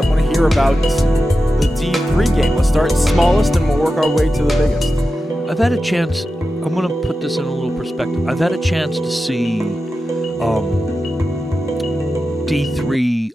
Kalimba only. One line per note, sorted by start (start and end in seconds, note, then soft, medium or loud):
0.02 0.12 B3 medium
0.34 0.51 E4 loud
0.66 0.83 E4 medium
0.83 1.14 B4 loud
1.15 1.30 A4 medium
1.30 1.46 B4 medium
1.62 1.72 B3 medium
1.94 2.10 E4 loud
2.26 2.42 E4 medium
2.43 2.73 B4 loud
2.75 2.89 A4 medium
2.90 3.06 B4 loud
3.22 3.32 B3 medium
3.54 3.70 E4 loud
3.86 4.02 E4 medium
4.03 4.16 B4 loud
4.34 4.49 F#4 medium
4.49 4.66 D5 medium
4.81 4.97 E4 medium
4.98 5.12 E4 medium
5.13 5.29 E4 medium
5.30 5.60 B4 medium
5.62 5.76 A4 medium
5.77 5.93 B4 medium
6.09 6.19 B3 medium
6.41 6.57 E4 medium
6.73 6.89 E4 medium
6.90 7.20 B4 medium
7.22 7.36 A4 medium
7.37 7.53 B4 medium
7.68 7.78 B3 medium
8.00 8.17 E4 medium
8.33 8.49 E4 medium
8.50 8.80 B4 medium
8.81 8.96 A4 medium
8.96 9.12 B4 medium
9.28 9.38 B3 medium
9.60 9.76 E4 medium
9.92 10.08 E4 medium
10.09 10.24 B4 medium
10.41 10.55 A4 medium
10.56 10.72 B4 medium
10.88 10.98 B3 medium
11.20 11.36 E4 medium
11.52 11.68 E4 medium
11.68 11.99 B4 loud
12.00 12.15 A4 medium
12.15 12.31 B4 medium
12.47 12.57 B3 medium
12.79 12.95 E4 medium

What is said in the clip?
want to hear about the D three game. Let's start smallest, and we'll work our way to the biggest. I've had a chance. I'm going to put this in a little perspective. I've had a chance to see um, D3